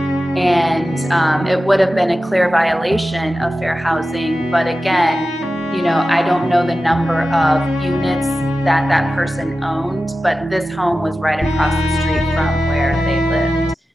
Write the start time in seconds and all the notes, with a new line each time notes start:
Already playing: F#2 C#3 C#4
0.41 F#3 B3
0.91 C#3
1.41 F#3
1.91 A3
2.41 F#3 A5
2.66 F#5
2.91 E2 E5
3.40 B2
3.91 E3 B3
4.40 B2
4.91 E3 D#4
5.41 G#3 C#4
5.91 E3
6.41 B2 B3
6.91 E2 C#4
7.41 C#2
7.91 G#2
8.40 C#3
8.91 G#2
9.41 C#3
9.91 G#3
10.41 E3
10.91 G#2
11.40 E1 E3 D#4 D#5 G#5 B5
11.91 E3
12.16 E1
12.41 E3 E4
12.91 B1 E3 E4
13.41 E3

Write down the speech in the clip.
And um, it would have been a clear violation of fair housing. But again, you know, I don't know the number of units that that person owned, but this home was right across the street from where they lived.